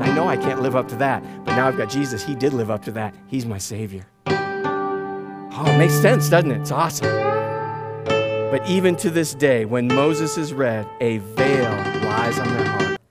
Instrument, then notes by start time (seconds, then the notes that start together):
koto
Already playing: A2 D#3 A3 C4 A4
0.04 G3 G4
0.43 D4
1.47 G3 G4
4.27 G3 G4
4.64 D4
5.65 D3 D5
7.02 A2 G4
7.33 A4
8.06 A2 A4
8.83 G#4
9.01 G4
9.90 A4
11.37 G3 G4
11.46 G4
11.53 G4
11.62 G4
11.71 G4
11.78 G4
11.85 G4
11.94 G4
12.02 G4
12.11 G4
12.17 G4
12.25 G4
12.31 G4
12.37 G4
12.45 G4
12.49 G4
12.59 G4
12.66 G4
12.80 G4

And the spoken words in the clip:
I know I can't live up to that, but now I've got Jesus. He did live up to that. He's my Savior. Oh, it makes sense, doesn't it? It's awesome. But even to this day, when Moses is read, a veil lies on their heart.